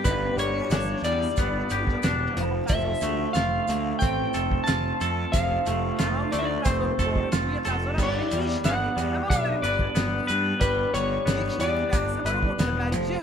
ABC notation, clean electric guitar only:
X:1
M:4/4
L:1/8
Q:1/4=91
K:Glyd
V:1 name="Clean electric guitar"
[G,,B,DG] G, D G, B, G D =F, | =F, A, =F A, =C A F A | =F, A, =F A, =C A F A | G, G, B, G, D B B, B |
G, G, B, G, D B B, =F, |]